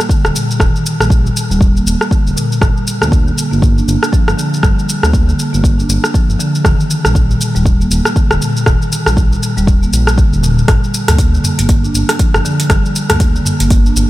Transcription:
0.00 shaker
0.09 marimba D3, kick, shaker
0.24 analog synth bass D#1, cross-stick, shaker
0.35 marimba A#2, shaker
0.51 shaker
0.60 analog synth bass D#1, kick, cross-stick, shaker
0.76 shaker
0.86 shaker
1.00 analog synth bass A#1, marimba G3, cross-stick, shaker
1.10 kick, shaker
1.25 marimba A#2, shaker
1.37 shaker
1.50 analog synth bass D#1, marimba G3, shaker
1.61 kick, shaker
1.76 marimba A#3, shaker
1.86 analog synth bass D#1, shaker
2.01 cross-stick, shaker
2.11 marimba D3, kick, shaker
2.26 analog synth bass D#1, shaker
2.36 marimba A#2, shaker
2.52 shaker
2.61 analog synth bass G1, kick, cross-stick, shaker
2.77 shaker
2.87 shaker
3.01 analog synth bass D2, marimba A#3, cross-stick, shaker
3.12 kick, shaker
3.26 marimba D3, shaker
3.38 shaker
3.52 analog synth bass G1, marimba A#3, shaker
3.62 kick, shaker
3.77 marimba D4, shaker
3.88 analog synth bass G1, shaker
4.03 cross-stick, shaker
4.12 marimba F3, kick, shaker
4.28 analog synth bass G1, cross-stick, shaker
4.37 marimba D3, shaker
4.54 shaker
4.63 analog synth bass G1, marimba G3, kick, cross-stick, shaker
4.79 shaker
4.89 shaker
5.03 analog synth bass D2, marimba A#3, cross-stick, shaker
5.13 kick, shaker
5.28 marimba D3, shaker
5.39 shaker
5.53 analog synth bass G1, marimba A#3, shaker
5.64 kick, shaker
5.78 marimba D4, shaker
5.89 analog synth bass G1, shaker
6.04 cross-stick, shaker
6.14 marimba F3, kick, shaker
6.29 analog synth bass G1, shaker
6.39 marimba D3, shaker
6.55 shaker
6.65 analog synth bass D#1, kick, cross-stick, shaker
6.80 shaker
6.90 shaker
7.05 analog synth bass A#1, marimba G3, cross-stick, shaker
7.15 kick, shaker
7.30 marimba A#2, shaker
7.41 shaker
7.55 analog synth bass D#1, marimba G3, shaker
7.66 kick, shaker
7.80 marimba A#3, shaker
7.91 analog synth bass D#1, shaker
8.05 cross-stick, shaker
8.16 marimba D3, kick, shaker
8.31 analog synth bass D#1, cross-stick, shaker
8.41 marimba A#2, shaker
8.57 shaker
8.66 analog synth bass D#1, marimba D#3, kick, cross-stick, shaker
8.82 shaker
8.92 shaker
9.06 analog synth bass A#1, marimba G3, cross-stick, shaker
9.17 kick, shaker
9.32 marimba A#2, shaker
9.43 shaker
9.57 analog synth bass D#1, marimba G3, shaker
9.67 kick, shaker
9.82 marimba A#3, shaker
9.93 analog synth bass A#1, shaker
10.07 cross-stick, shaker
10.18 marimba D3, kick, shaker
10.33 analog synth bass D#1, shaker
10.43 marimba A#2, shaker
10.58 shaker
10.68 analog synth bass G1, kick, cross-stick, closed hi-hat, shaker
10.84 shaker
10.94 shaker
11.08 analog synth bass D2, marimba A#3, cross-stick, closed hi-hat, mid tom, shaker
11.19 kick, closed hi-hat, shaker
11.33 marimba D3, shaker
11.44 mid tom, shaker
11.58 analog synth bass G1, marimba A#3, closed hi-hat, shaker
11.69 kick, closed hi-hat, shaker
11.84 marimba D4, shaker
11.94 analog synth bass G1, shaker
12.09 cross-stick, closed hi-hat, shaker
12.19 marimba F3, kick, closed hi-hat, shaker
12.34 analog synth bass G1, cross-stick, mid tom, shaker
12.45 marimba D3, shaker
12.60 closed hi-hat, shaker
12.70 analog synth bass G1, marimba G3, kick, cross-stick, closed hi-hat, shaker
12.85 shaker
12.96 shaker
13.10 analog synth bass D2, marimba A#3, cross-stick, closed hi-hat, mid tom, shaker
13.20 kick, closed hi-hat, shaker
13.35 marimba D3, shaker
13.45 mid tom, shaker
13.60 analog synth bass G1, marimba A#3, closed hi-hat, shaker
13.70 kick, closed hi-hat, shaker
13.85 marimba D4, shaker
13.96 analog synth bass G1, shaker

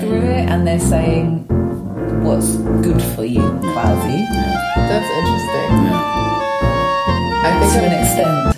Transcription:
0.08 grand piano F2 C3 F3 G3 A3, double bass F2
0.13 grand piano F4
0.81 grand piano C2 C3 G3 A3 F4, double bass C2
1.03 grand piano A#1 A#2 C#3 F3 A#3 F4, double bass A#1
1.49 grand piano F1 F2 C#3 F3 A#3 F4, double bass F1
1.75 double bass G1
1.79 grand piano F#1
1.85 grand piano G1
1.90 grand piano G#1
1.95 grand piano A1 A2 D#3 A3 C4 F4, double bass A1
2.65 double bass A1, grand piano A1 A2 D#3 A3 C4 F4
2.89 double bass A#1, grand piano A#1 A#2 C#3 A#3 C4 F4
3.35 double bass F1, grand piano F1 F2 C#3 A#3 C4 F4, bandoneon C#5
3.63 bandoneon C5
3.83 double bass F2, grand piano F2 C3 F3 G3 A3 F4, violin G5
4.00 bandoneon A5
4.08 bandoneon G5
4.29 double bass C2, grand piano C2 C3 G3 A3 F4
4.55 bandoneon F5
4.76 grand piano A#1 A#2 C#3 F3 A#3 F4, double bass A#1, violin A#5
5.01 bandoneon C5
5.23 double bass F1, grand piano F1 F2 C#3 F3 A#3 F4, bandoneon A#4
5.47 bandoneon C#5
5.69 double bass A1, grand piano A1 A2 D#3 A3 C4 F4, bandoneon C5, violin A5
5.92 bandoneon D5
6.15 double bass A1, grand piano A1 A2 D#3 A3 C4 F4
6.39 bandoneon C#5
6.61 grand piano A#1 A#2 C#3 A#3 C4 F4, double bass A#1, violin A#5
7.07 double bass F1, grand piano F1 F2 C#3 A#3 C4 F4, bandoneon C5
7.31 double bass C#2, bandoneon A#4
7.37 grand piano C2
7.42 grand piano C#2
7.48 grand piano D2
7.53 grand piano D#2 D#3 G3 A#3 F4, double bass D#2, violin G5
7.70 bandoneon G5
7.77 bandoneon F5
7.99 grand piano A#1 A#2 D#3 G3 A#3 F4, double bass A#1
8.24 bandoneon E5
8.45 grand piano D2 D3 A#3 C4 F4, double bass D2, violin A5

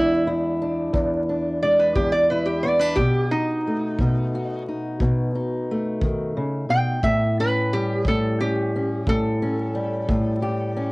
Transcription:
Already playing: steel-string acoustic guitar E2 G#3 D4 E4, resonator guitar played with a steel bar E4
0.27 steel-string acoustic guitar E4
0.62 steel-string acoustic guitar D4
0.93 steel-string acoustic guitar E2, kick
1.29 steel-string acoustic guitar D4
1.62 steel-string acoustic guitar G#3, resonator guitar played with a steel bar D5
1.79 resonator guitar played with a steel bar B4
1.95 steel-string acoustic guitar E2, resonator guitar played with a steel bar G4, kick
2.12 resonator guitar played with a steel bar D5
2.30 steel-string acoustic guitar E4, resonator guitar played with a steel bar B4
2.46 resonator guitar played with a steel bar G4
2.63 steel-string acoustic guitar B3, resonator guitar played with a steel bar D5
2.79 steel-string acoustic guitar D4, resonator guitar played with a steel bar B4
2.96 steel-string acoustic guitar B2, resonator guitar played with a steel bar G4, kick
3.31 resonator guitar played with a steel bar D#4, steel-string acoustic guitar D#4
3.67 steel-string acoustic guitar A3
3.99 steel-string acoustic guitar B2, kick
4.35 steel-string acoustic guitar F#4
4.68 steel-string acoustic guitar D#4
5.00 steel-string acoustic guitar B2, kick
5.35 steel-string acoustic guitar D#4
5.71 steel-string acoustic guitar A3
6.01 steel-string acoustic guitar D#3, kick
6.37 steel-string acoustic guitar C#3
6.69 steel-string acoustic guitar B2, resonator guitar played with a steel bar G5
7.03 steel-string acoustic guitar A2, resonator guitar played with a steel bar E5, kick
7.40 steel-string acoustic guitar C#4, resonator guitar played with a steel bar B4
7.73 steel-string acoustic guitar G3, resonator guitar played with a steel bar G4
8.05 steel-string acoustic guitar A2, resonator guitar played with a steel bar A4, kick
8.41 steel-string acoustic guitar C#4, resonator guitar played with a steel bar G4
8.76 steel-string acoustic guitar C#4
9.07 steel-string acoustic guitar A2, resonator guitar played with a steel bar A4, kick
9.42 steel-string acoustic guitar C#4
9.75 steel-string acoustic guitar G3
10.09 steel-string acoustic guitar A2, kick
10.42 steel-string acoustic guitar G4
10.76 steel-string acoustic guitar C#4

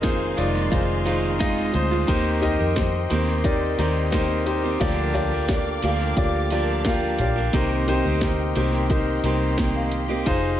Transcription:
Already playing: fingered electric bass F1, steel-string acoustic guitar D#3 G#3 C4 F4, grand piano D#4 F4 G#4 A#4 C5, string section G#4 D#5 F5 C6
0.03 grand piano D#4 F4 G#4 C5, kick, snare, closed hi-hat, shaker
0.21 shaker
0.37 fingered electric bass F1, steel-string acoustic guitar D#3 G#3 C4 F4, grand piano D#4 F4 G#4 D5, closed hi-hat, shaker
0.55 snare, shaker
0.71 fingered electric bass F1, grand piano D#4 F4 G#4 C5, kick, closed hi-hat, shaker
0.89 shaker
1.05 steel-string acoustic guitar D#3 G#3 C4 F4, grand piano D#4 F4 G#4 C5, closed hi-hat
1.23 shaker
1.39 steel-string acoustic guitar D#3 G#3 C4 F4, grand piano D#4 F4 G#4 D#5, kick, snare, closed hi-hat, shaker
1.57 shaker
1.73 fingered electric bass D2, grand piano D#4 F4 G#4 C5, closed hi-hat, shaker
1.91 steel-string acoustic guitar D#3 G#3 C4 F4, shaker
2.07 fingered electric bass D#2, grand piano D#3 D#4 G4 A#4 C5, steel-string acoustic guitar D#3 A#3 C4 G4, string section A#4 G5, kick, closed hi-hat, shaker
2.26 shaker
2.41 grand piano D#4 G4 A#4 D#5, closed hi-hat, floor tom, shaker
2.58 fingered electric bass F2, steel-string acoustic guitar A#3 C4 G4, shaker
2.75 grand piano D#4 G4 A#4 C5, kick, snare, closed hi-hat, shaker
2.95 shaker
3.10 fingered electric bass D#2, steel-string acoustic guitar D#3 A#3 C4 G4, grand piano D#4 G4 A#4 C5, closed hi-hat, shaker
3.28 snare, shaker
3.44 grand piano D#4 G4 A#4 D5, kick, closed hi-hat, shaker
3.63 shaker
3.78 fingered electric bass D#2, steel-string acoustic guitar D#3 A#3 C4 G4, grand piano D#4 G4 A#4 C5, closed hi-hat
3.97 shaker
4.12 steel-string acoustic guitar D#3 A#3 C4 G4, grand piano D#4 G4 A#4 C5, kick, snare, closed hi-hat, shaker
4.30 shaker
4.45 grand piano D#4 G4 A#4 C5, closed hi-hat, shaker
4.63 steel-string acoustic guitar A#3 C4 G4, shaker
4.80 fingered electric bass D2, grand piano D3 F4 G4 A#4 D5, steel-string acoustic guitar D3 F3 A#3 D4 G4, string section F5 D6, kick, closed hi-hat, shaker
4.98 shaker
5.14 grand piano F4 G4 A#4 D5, closed hi-hat, floor tom, shaker
5.31 steel-string acoustic guitar A#3 D4 G4, shaker
5.48 grand piano F4 G4 A#4 D5, kick, snare, closed hi-hat, shaker
5.67 shaker
5.82 fingered electric bass D2, steel-string acoustic guitar F3 A#3 D4 G4, grand piano F4 G4 A#4 F5, closed hi-hat
6.00 snare, shaker
6.17 fingered electric bass D2, grand piano F4 G4 A#4 D5, kick, closed hi-hat, shaker
6.35 shaker
6.50 steel-string acoustic guitar F3 A#3 D4 G4, grand piano F4 G4 A#4 D5, closed hi-hat
6.69 shaker
6.84 steel-string acoustic guitar F3 A#3 D4 G4, grand piano F4 G4 A#4 F5, kick, snare, closed hi-hat, shaker
7.03 shaker
7.19 fingered electric bass A#1, grand piano F4 G4 A#4 D5, closed hi-hat, floor tom, shaker
7.36 steel-string acoustic guitar A#3 D4 G4, shaker
7.53 fingered electric bass C2, steel-string acoustic guitar C3 D#3 A#3 C4 G4, grand piano C3 D#4 G4 A#4 C5, string section D#5 G5 C6, kick, closed hi-hat, shaker
7.72 shaker
7.88 grand piano D#4 G4 A#4 C5, closed hi-hat, floor tom, shaker
8.04 fingered electric bass D2, steel-string acoustic guitar A#3 C4 G4, shaker
8.21 grand piano D#4 G4 A#4 C5, kick, snare, closed hi-hat, shaker
8.39 shaker
8.55 fingered electric bass C2, steel-string acoustic guitar D#3 A#3 C4 G4, grand piano D#4 G4 A#4 C5, closed hi-hat, shaker
8.73 snare, shaker
8.90 grand piano D#4 G4 A#4 C5, kick, closed hi-hat, shaker
9.08 shaker
9.23 fingered electric bass C2, steel-string acoustic guitar D#3 A#3 C4 G4, grand piano D#4 G4 A#4 C5, closed hi-hat
9.42 shaker
9.57 steel-string acoustic guitar D#3 A#3 C4 G4, grand piano A#4 G5, kick, snare, closed hi-hat, shaker
9.75 grand piano F5, shaker
9.92 closed hi-hat, shaker
10.08 steel-string acoustic guitar A#3 C4 G4, grand piano G4 D#5, shaker
10.26 fingered electric bass F1, grand piano D#4 F4 G#4 C5, string section G#4 F5, kick, closed hi-hat

